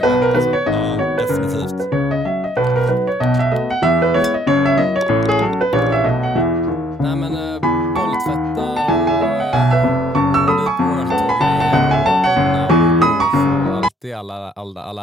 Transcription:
X:1
M:4/4
L:1/8
Q:"Swing" 1/4=190
K:B
V:1 name="Grand piano"
B A B c d2 c B | A3 B c d e d | B A B c d e d f | e B c d c e d c- |
[K:E] c G A B c e d f | e6- e z | [gb]2 [ac'] [fb]4 [fa] | [eg] [eg] [ce] [df] [eg] [Be]3 |
[ac'] [c'e'] [bd'] [gc']3 [fa] [gb] | [fa] [fa] [df] [eg] [fa] [cf]3 | [K:C#dor] [gc']2 [bd'] [ac']4 [gb] |]
V:2 name="Grand piano" clef=bass
[B,,,B,,]2 [D,B,F]2 [G,,,G,,]2 [D,B,F]2 | [F,,,F,,]2 [F,CF]2 [C,,C,]2 [F,CF]2 | [B,,,B,,]2 [F,DF]2 [B,,,B,,]2 [=A,B,F]2 | [E,,E,]2 [G,B,E]2 [F,,,F,,]2 [F,A,E]2 |
[K:E] [A,,,A,,]2 [F,CF]2 [^A,,,^A,,E,C=G]2 [B,,,B,,=A,B,F]2 | [E,,E,]2 [D,,D,]2 [C,,C,]2 [D,,D,]2 | [E,,E,]2 [G,B,E]2 [D,,D,]2 [A,B,F]2 | [E,,E,]2 [G,B,G]2 [B,,,B,,]2 [=F,,,=F,,]2 |
[F,,,F,,]2 [F,A,A]2 [^E,,^E,]2 [G,CB]2 | [F,,,F,,]2 [C,,,C,,]2 [F,CA]2 [F,,,F,,]2 | [K:C#dor] [E,,E,]2 [G,CG]2 [F,,,F,,]2 [F,EA]2 |]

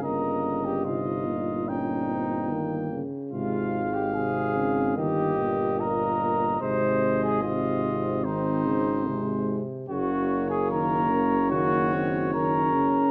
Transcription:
X:1
M:4/4
L:1/16
Q:1/4=73
K:Ab
V:1 name="Trumpet"
e4 e4 g6 z2 | f8 e4 e4 | e8 c6 z2 | [K:Ebdor] d16 |]
V:2 name="Flugelhorn"
B3 G F4 E6 z2 | F3 G A4 G4 B4 | c3 A F4 E6 z2 | [K:Ebdor] G3 A B4 G4 B4 |]
V:3 name="French horn"
B,4 E4 D2 C2 B,2 z2 | A,4 C4 B,8 | A,4 C4 C4 A,2 z2 | [K:Ebdor] B,8 B,2 C2 D4 |]
V:4 name="Trombone" clef=bass
D,4 C,2 B,,6 E,2 D,2 | C,2 z2 C,2 D,2 E,2 B,,6 | C,4 C,4 E,2 D,2 C,4 | [K:Ebdor] D,2 z2 E,2 D,2 E,4 E,2 D,2 |]
V:5 name="Tuba" clef=bass
G,,,12- G,,,2 z2 | A,,,8 G,,,8 | A,,,12- A,,,2 z2 | [K:Ebdor] G,,,16 |]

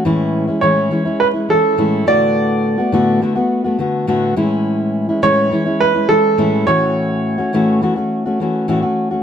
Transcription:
X:1
M:4/4
L:1/16
Q:1/4=104
K:A
V:1 name="Upright piano"
z4 c4 B2 A4 d2- | d6 z8 z2 | z4 c4 B2 A4 c2- | c6 z8 z2 |]
V:2 name="Steel-string acoustic guitar"
[A,,E,G,CE]3 [G,CE] [A,,E,G,CE]2 [E,G,CE] [G,CE]2 [G,CE] [E,G,CE]2 [A,,E,G,CE]2 [A,,D,A,B,F]2- | [A,,D,A,B,F]3 [A,B,F] [A,,D,A,B,F]2 [D,A,B,F] [A,B,F]2 [A,B,F] [D,A,B,F]2 [A,,D,A,B,F]2 [A,,E,G,CE]2- | [A,,E,G,CE]3 [G,CE] [A,,E,G,CE]2 [E,G,CE] [G,CE]2 [G,CE] [E,G,CE]2 [A,,E,G,CE]2 [A,,E,A,CF]2- | [A,,E,A,CF]3 [A,CF] [A,,E,A,CF]2 [E,A,CF] [A,CF]2 [A,CF] [E,A,CF]2 [A,,E,A,CF] [A,CF]2 [A,CF] |]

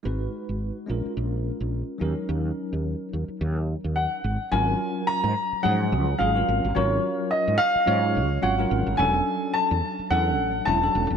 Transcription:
X:1
M:4/4
L:1/16
Q:"Swing 16ths" 1/4=107
K:D#m
V:1 name="Grand piano"
z16 | z12 f4 | g4 a4 f4 e4 | c4 d2 e6 f4 |
g4 =a4 f4 a4 |]
V:2 name="Tine electric piano"
[G,DFB]6 [G,CEA]8 [F,CDA]2- | [F,CDA]12- [F,CDA]2 z2 | [F,CEA]6 z2 [E,F,CG]3 z [F,CEG] [F,CEA]2 z | [F,CEA]6 z2 [F,CEc]3 z [F,CEc] [F,CEA]2 z |
[F,C=D=A]6 z2 [F,CDA]3 z [F,CD=E] [F,CDA]2 z |]
V:3 name="Fretless electric bass" clef=bass
G,,,2 z G,,,2 z A,,, z A,,,3 A,,,2 z D,, z | D,,2 z D,,2 z D,, z D,,3 D,,2 z G,,, z | G,,,2 z3 G,, z2 G,,2 C,,2 G,,,2 G,,, G,,, | G,,,2 z3 G,, z2 G,,2 C,,2 G,,,2 G,,, G,,, |
=E,,,2 z3 =E,, z2 E,,2 =A,,,2 E,,,2 E,,, E,,, |]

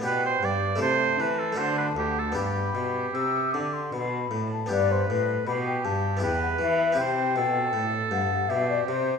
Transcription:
X:1
M:3/4
L:1/16
Q:1/4=79
K:G
V:1 name="Flute"
g2 z2 a4 a4 | b4 e'2 d' c' b3 a | d c B2 b g a2 g f e2 | g6 f2 e d c2 |]
V:2 name="Oboe"
B c d2 c2 B A c B G A | G8 z4 | B4 G4 B4 | c2 A6 G4 |]
V:3 name="Harpsichord"
[B,DG]4 [A,EA]4 [A,DF]4 | [B,DG]12 | [B,DG]8 [B,EG]4 | [CEG]12 |]
V:4 name="Harpsichord" clef=bass
B,,2 G,,2 C,2 E,2 D,2 D,,2 | G,,2 B,,2 C,2 D,2 B,,2 A,,2 | G,,2 A,,2 B,,2 G,,2 E,,2 E,2 | C,2 B,,2 A,,2 G,,2 B,,2 C,2 |]
V:5 name="Cello" clef=bass
B,,2 G,,2 C,2 E,2 D,2 D,,2 | G,,2 B,,2 C,2 D,2 B,,2 A,,2 | G,,2 A,,2 B,,2 G,,2 E,,2 E,2 | C,2 B,,2 A,,2 G,,2 B,,2 C,2 |]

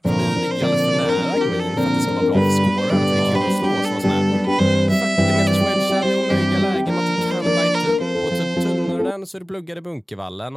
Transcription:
X:1
M:4/4
L:1/16
Q:"Swing" 1/4=106
K:Bb
V:1 name="Violin"
B3 c d3 B- (3B2 G2 A2 B3 z | =B3 c d3 B/2 c/2 (3B2 G2 A2 A3 B | c2 =e4 d4 c2 G3 z | B3 c d2 B2 c6 z2 |]
V:2 name="Nylon-string guitar"
[B,,D,F,CDB]2 [F,CDB]2 [B,,D,F,CDB]3 [F,CDB] [F,CDB] [F,CDB] [F,CDB]2 [B,,D,F,CDB]2 [F,CDB] [F,CDB] | [G,,D,G,=B,DG]2 [G,B,DG]2 [G,,D,G,B,DG]3 [G,B,DG] [G,B,DG] [G,B,DG] [G,B,DG]2 [G,,D,G,B,DG]2 [G,B,DG] [G,B,DG] | [G,,=E,G,C=EG]2 [G,CEG]2 [G,,E,G,CEG]3 [G,CEG] [G,CEG] [G,CEG] [G,CEG]2 [G,,E,G,CEG]2 [G,CEG] [G,CEG] | [F,B,DB]2 [F,B,DB]2 [F,B,DB]3 [B,DB] [F,CFA] [CFA] [F,CFA]2 [F,CFA]2 [F,CFA] [CFA] |]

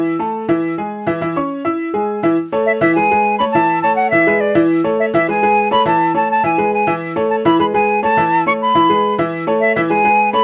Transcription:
X:1
M:4/4
L:1/16
Q:1/4=207
K:A
V:1 name="Flute"
z16 | z16 | z4 e2 e2 g6 b2 | a4 a2 f2 e4 d3 z |
z4 e2 e2 g6 b2 | a4 a2 a2 g4 g3 z | z4 a2 b2 b2 g4 a2- | a4 c'2 b8 z2 |
z4 e2 e2 g6 b2 |]
V:2 name="Upright piano"
[E,Ee]2 [A,Aa]4 [E,Ee]4 [G,Gg]4 [E,Ee]2 | [E,Ee]2 [Ccc']4 [Eee']4 [G,Gg]4 [E,Ee]2 | z2 [A,Ac]4 [E,Ee]2 [G,GB]2 [G,GB]4 [A,Ac]2 | [E,Ee]4 [A,Ac]4 [E,Ee]2 [G,GB]4 [E,Ee]2- |
[E,Ee]2 [A,Ac]4 [E,Ee]2 [G,GB]2 [G,GB]4 [A,Ac]2 | [E,Ee]4 [A,Ac]4 [E,Ee]2 [G,GB]4 [E,Ee]2- | [E,Ee]2 [A,Ac]4 [E,Ee]2 [G,GB]2 [G,GB]4 [A,Ac]2 | [E,Ee]4 [A,Ac]4 [E,Ee]2 [G,GB]4 [E,Ee]2- |
[E,Ee]2 [A,Ac]4 [E,Ee]2 [G,GB]2 [G,GB]4 [A,Ac]2 |]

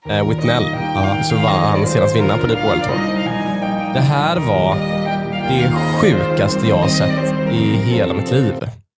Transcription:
X:1
M:3/4
L:1/16
Q:1/4=168
K:Eb
V:1 name="Violin"
B4 e4 g3 f | g2 f2 e3 d c4 | B4 f3 d e3 f | a4 g4 z4 |
B4 e4 g3 f | g2 f2 e3 d c4 | [K:Cdor] c4 e3 d c3 B | B4 A6 z2 |]
V:2 name="Viola"
z4 E4 E4 | z4 F4 F4 | F4 F4 E4 | E4 E4 D2 z2 |
E2 G8- G2 | F4 E4 F4 | [K:Cdor] C4 C4 C4 | C4 C6 z2 |]
V:3 name="Grand piano"
E,,2 B,,2 [B,EG]2 B,2 [B,EG]2 B,,2 | E,,2 E,2 [CFA]2 C2 [CFA]2 E,2 | D,,2 D,2 [B,FB]2 B,2 C,,2 [Ec]2 | B,,,2 B,,2 [B,Ee]2 B,2 B,,,2 [Fd]2 |
E,,2 B,,2 [B,Ge]2 B,2 [B,Ge]2 B,,2 | E,,2 E,2 [CAf]2 C2 [CAf]2 E,2 | [K:Cdor] E,,2 E,2 [CGc]2 C2 [CGc]2 E,2 | F,,2 C,2 [CFc]2 C2 [CFc]2 C,2 |]
V:4 name="Cello" clef=bass
z4 G,4 G,4 | z4 A,4 A,4 | F,4 F,4 G,4 | G,4 G,4 F,2 z2 |
G,12 | B,8 A,4 | [K:Cdor] G,4 G,4 G,4 | F,4 F,6 z2 |]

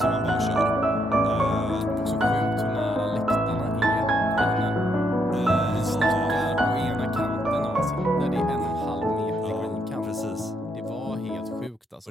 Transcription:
X:1
M:4/4
L:1/8
Q:1/4=108
K:A
V:1 name="Grand piano"
[ee'] [ff'] [dd'] [ee'] [dd'] [cc'] z2 | [ff']4 [ee']2 [aa'] [gg'] | [ff']4 [ee']2 [aa'] [gg'] | [ff']2 [ee'] [dd'] [cc'] [Bb] [Gg]2 |
[Aa]6 z2 |]
V:2 name="Grand piano"
(3A,,, E,, A, (3E C A, (3A,,, E,, A, (3E C A, | (3A,,, A,, A, (3_E =C A, (3A,,, =E,, A, (3=E ^C A, | (3A,,, A,, F, (3D B, F, (3G,,, G,, B, (3E B, E, | (3A,,, E,, A, (3E C A, (3D,, F, [B,D] (3E,, E, [B,D] |
(3A,, E, C (3A, E C (3A,, E, C (3A, E C |]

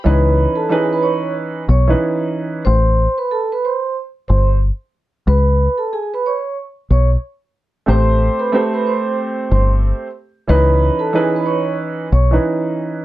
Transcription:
X:1
M:4/4
L:1/16
Q:"Swing 16ths" 1/4=92
K:C#m
V:1 name="Vibraphone"
[Bb]3 [Aa] [Gg] [Bb] [cc']2 z2 [cc'] z4 z | [=c=c']3 [Bb] [Aa] [Bb] [cc']2 z2 [cc'] z4 z | [Bb]3 [Aa] [Gg] [Bb] [cc']2 z2 [cc'] z4 z | [=c=c']3 [Bb] [Aa] [Bb] [cc']2 z2 [cc'] z4 z |
[Bb]3 [Aa] [Gg] [Bb] [cc']2 z2 [cc'] z4 z |]
V:2 name="Upright piano"
[E,CDB]4 [E,CDB]6 z [E,CDB]4- [E,CDB] | z16 | z16 | [A,=C=G=c]4 [A,CGc]8- [A,CGc] z3 |
[E,CDB]4 [E,CDB]6 z [E,CDB]4- [E,CDB] |]
V:3 name="Fingered electric bass" clef=bass
C,,3 z6 z B,,,2 z4 | A,,,3 z6 z =G,,,3 z3 | C,,3 z6 z B,,,2 z4 | A,,,3 z6 z =G,,,3 z3 |
C,,3 z6 z B,,,2 z4 |]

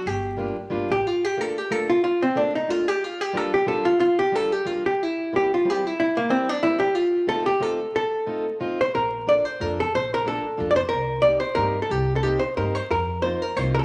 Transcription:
X:1
M:3/4
L:1/16
Q:"Swing" 1/4=183
K:Gm
V:1 name="Hollow-body jazz guitar"
G8 z2 G2 | [K:Bb] F2 G2 A2 G2 A2 F2 | F2 C2 D2 E2 F2 G2 | F2 G2 A2 G2 A2 F2 |
F2 G2 A2 G2 F2 G2 | =E4 G2 F2 G2 E2 | =E2 B,2 C2 D2 E2 G2 | F4 A2 G2 A4 |
A8 z2 c2 | B4 d2 c2 B2 A2 | c2 B2 A4 z3/2 d/2 c2 | B4 d2 c2 B3 A |
G3 A G2 c2 B2 c2 | B4 c2 B2 c2 B/2 A/2 z |]
V:2 name="Steel-string acoustic guitar"
z4 [G,B,DF]2 z2 [G,B,DF]2 z2 | [K:Bb] z4 [A,B,DF]2 z2 [A,B,DF]2 z2 | z4 [A,B,DF]2 z2 [A,B,DF]2 z2 | z4 [G,B,DF]2 z2 [G,B,DF]2 z2 |
z4 [G,B,DF]2 z2 [G,B,DF]2 z2 | z4 [G,B,C=E]2 z2 [G,B,CE]2 z2 | z4 [G,B,C=E]2 z2 [G,B,CE]2 z2 | z4 [A,CEF]2 z2 [A,CEF]2 z2 |
z4 [A,CEF]2 z2 [A,CEF]2 z2 | z4 [B,DFA]2 z2 [B,DFA]2 z2 | z4 [B,DFA]2 z2 [B,DFA]2 z2 | z4 [B,CEG]2 z2 [B,CEG]2 z2 |
z4 [B,CEG]2 z2 [B,CEG]2 z2 | z4 [B,CEF]2 z2 [B,CEF]2 z2 |]
V:3 name="Upright bass" clef=bass
G,,,8 G,,,2 A,,,2 | [K:Bb] z12 | z12 | z12 |
z12 | z12 | z12 | z12 |
z12 | B,,,8 F,,4 | B,,,8 F,,4 | C,,8 G,,4 |
C,,8 G,,4 | F,,8 C,,4 |]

